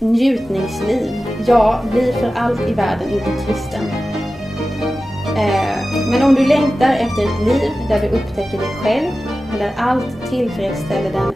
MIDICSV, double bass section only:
0, 0, Header, 1, 2, 480
1, 0, Start_track
1, 0, Tempo, 446429
1, 371, Time_signature, 6, 3, 24, 8
1, 9007, Tempo, 461538
1, 12048, End_track
2, 0, Start_track
2, 0, Title_t, "Double bass section"
2, 0, Program_c, 0, 48
2, 375, Note_on_c, 0, 39, 48
2, 981, Note_off_c, 0, 39, 0
2, 1107, Note_on_c, 0, 32, 46
2, 1706, Note_off_c, 0, 32, 0
2, 1825, Note_on_c, 0, 34, 52
2, 2422, Note_off_c, 0, 34, 0
2, 2539, Note_on_c, 0, 29, 49
2, 3140, Note_off_c, 0, 29, 0
2, 3262, Note_on_c, 0, 36, 53
2, 3865, Note_off_c, 0, 36, 0
2, 3983, Note_on_c, 0, 32, 53
2, 4580, Note_off_c, 0, 32, 0
2, 4691, Note_on_c, 0, 31, 55
2, 5291, Note_off_c, 0, 31, 0
2, 5414, Note_on_c, 0, 31, 58
2, 6011, Note_off_c, 0, 31, 0
2, 6123, Note_on_c, 0, 31, 61
2, 6724, Note_off_c, 0, 31, 0
2, 6842, Note_on_c, 0, 31, 59
2, 7442, Note_off_c, 0, 31, 0
2, 7562, Note_on_c, 0, 29, 59
2, 8162, Note_off_c, 0, 29, 0
2, 8282, Note_on_c, 0, 36, 52
2, 8885, Note_off_c, 0, 36, 0
2, 9008, Note_on_c, 0, 31, 52
2, 9597, Note_off_c, 0, 31, 0
2, 9713, Note_on_c, 0, 38, 46
2, 10316, Note_off_c, 0, 38, 0
2, 10436, Note_on_c, 0, 29, 46
2, 11044, Note_off_c, 0, 29, 0
2, 11165, Note_on_c, 0, 29, 43
2, 11771, Note_off_c, 0, 29, 0
2, 11885, Note_on_c, 0, 34, 52
2, 12048, Note_off_c, 0, 34, 0
2, 12048, End_track
0, 0, End_of_file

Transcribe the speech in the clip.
njutningsliv, ja, bli för allt i världen inte kristen. Eh, men om du längtar efter ett liv där du upptäcker dig själv och där allt tillfredsställer den